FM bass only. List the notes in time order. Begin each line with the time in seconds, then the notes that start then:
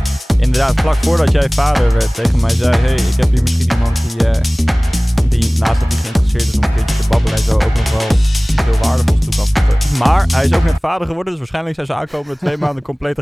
Already playing: C#2
0.30 G#1
0.68 G#1
1.03 D#2
1.42 G#1
1.76 G#1
2.25 E2
2.64 E2
2.98 B1
3.37 E2
3.71 D#2
4.20 D#2
4.59 D#2
4.93 A#1
5.32 D#2
5.66 D#2
6.15 C#2
6.54 C#2
6.88 G#1
7.27 G#1
7.62 C#2
8.10 G#1
8.49 G#1
8.84 D#2
9.22 G#1
9.57 G#1
10.05 E2
10.44 E2